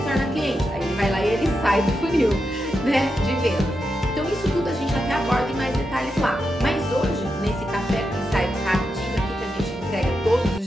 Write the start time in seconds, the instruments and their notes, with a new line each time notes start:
Already playing: fingered electric bass G1, steel-string acoustic guitar G2 D3 F3 A#3 D4 G4, clean electric guitar C4 A4, trumpet G4
0.16 fingered electric bass G2, steel-string acoustic guitar F3 A#3 D4, kick, snare, closed hi-hat
0.20 steel-string acoustic guitar G4
0.38 fingered electric bass D2, steel-string acoustic guitar F3 A#3 D4 G4, clean electric guitar A#3 G4, open hi-hat
0.59 fingered electric bass D2, clean electric guitar D4 A#4, kick, closed hi-hat
0.81 fingered electric bass C2, clean electric guitar A#3 G4, trumpet F4, open hi-hat
1.02 fingered electric bass A#1, steel-string acoustic guitar F3 A#3 D4 G4, kick, snare, closed hi-hat
1.24 fingered electric bass A1, steel-string acoustic guitar F3 A#3 D4 G4, clean electric guitar A3 F4, open hi-hat
1.45 fingered electric bass C2, steel-string acoustic guitar C3 G3 A#3 D#4 G4, clean electric guitar A#3 G4, trumpet A4, kick, closed hi-hat
1.67 clean electric guitar C4 A5, trumpet A#4, open hi-hat
1.88 steel-string acoustic guitar G3 A#3 D#4 G4, kick, snare
2.09 fingered electric bass C2, clean electric guitar A#3 G4, steel-string acoustic guitar A#3 D#4 G4, open hi-hat
2.31 clean electric guitar D#4 C5, trumpet C5, kick, closed hi-hat
2.52 open hi-hat
2.65 trumpet A#4
2.73 steel-string acoustic guitar G3 A#3 D#4 G4, trumpet A4, kick, snare, closed hi-hat
2.94 fingered electric bass G1, clean electric guitar D4 A#4, steel-string acoustic guitar D#4 G4, trumpet C5, open hi-hat
2.99 steel-string acoustic guitar A#3
3.16 fingered electric bass F1, steel-string acoustic guitar F3 C4 D4 A4, clean electric guitar C4 A4, kick, closed hi-hat
3.38 fingered electric bass F1, clean electric guitar D#4 C5, open hi-hat
3.50 trumpet D5
3.59 fingered electric bass F2, steel-string acoustic guitar F3 C4 D4, trumpet C5, kick, snare, closed hi-hat
3.64 steel-string acoustic guitar A4
3.81 fingered electric bass C2, steel-string acoustic guitar C4 D4 A4, clean electric guitar D4 A#4, open hi-hat
4.02 fingered electric bass A1, clean electric guitar C4 A4, kick, closed hi-hat
4.24 fingered electric bass A1, clean electric guitar A#3 G4, open hi-hat
4.46 fingered electric bass G1, steel-string acoustic guitar F3 C4 D4 A4, kick, snare, closed hi-hat
4.67 fingered electric bass F1, clean electric guitar A3 F4, steel-string acoustic guitar C4 D4 A4, open hi-hat
4.89 fingered electric bass A#1, steel-string acoustic guitar A#2 D3 F3 A#3 D4 A#4, clean electric guitar A#3 F4, trumpet A#4, kick, closed hi-hat
5.10 clean electric guitar A#3 G4, open hi-hat
5.24 trumpet A#4
5.31 steel-string acoustic guitar F3 A#3 D4, kick, snare, closed hi-hat
5.36 steel-string acoustic guitar A#4
5.52 fingered electric bass A#1, steel-string acoustic guitar F3 A#3 D4 A#4, clean electric guitar A3 F4, trumpet A4, open hi-hat
5.74 clean electric guitar D4 A#4, trumpet A#4, kick, closed hi-hat
5.96 open hi-hat
6.09 trumpet C5
6.17 steel-string acoustic guitar F3 A#3 D4 A#4, kick, snare, closed hi-hat
6.21 trumpet D5
6.39 fingered electric bass F1, steel-string acoustic guitar F3 A#3 D4 A#4, clean electric guitar C4 A4, trumpet D5, open hi-hat
6.60 fingered electric bass G1, steel-string acoustic guitar G2 D3 F3 A#3 D4 G4, clean electric guitar A#3 G4, kick, closed hi-hat
6.81 fingered electric bass G1, clean electric guitar C4 A4, open hi-hat
7.02 fingered electric bass G2, steel-string acoustic guitar F3 A#3 D4 G4, kick, snare, closed hi-hat
7.24 fingered electric bass D2, steel-string acoustic guitar F3 A#3 D4 G4, clean electric guitar A#3 G4, open hi-hat
7.47 fingered electric bass A#1, clean electric guitar D4 A#4, kick, closed hi-hat
7.68 fingered electric bass A#1, clean electric guitar A#3 G4, trumpet G4, open hi-hat
7.88 fingered electric bass A1, steel-string acoustic guitar F3 A#3 D4 G4, kick, snare, closed hi-hat
8.10 fingered electric bass G1, steel-string acoustic guitar F3 A#3 D4 G4, clean electric guitar A3 F4, trumpet A4, open hi-hat
8.32 fingered electric bass C2, steel-string acoustic guitar C3 G3 A#3 D#4 A#4, clean electric guitar A#3 F4, trumpet A#4, kick, closed hi-hat
8.53 clean electric guitar A#3 G4, trumpet C5, open hi-hat
8.73 steel-string acoustic guitar G3 A#3 D#4 A#4, kick, snare
8.95 fingered electric bass C2, clean electric guitar A3 F4, steel-string acoustic guitar A#3 D#4 A#4, trumpet C5, open hi-hat
9.17 clean electric guitar D#4 A#4, trumpet G4, kick, closed hi-hat
9.38 open hi-hat
9.59 steel-string acoustic guitar G3 A#3 D#4 A#4, trumpet A#4, kick, snare, closed hi-hat
9.81 fingered electric bass G1, steel-string acoustic guitar A#3 D#4 A#4, clean electric guitar C4 A4, trumpet A#4, open hi-hat
10.01 fingered electric bass F1, steel-string acoustic guitar F3 C4 D#4 A#4, clean electric guitar A#3 G4, kick, closed hi-hat
10.24 fingered electric bass F1, clean electric guitar A#3 F4, open hi-hat
10.43 fingered electric bass F2, steel-string acoustic guitar F3 C4 D#4 A#4, kick, snare, closed hi-hat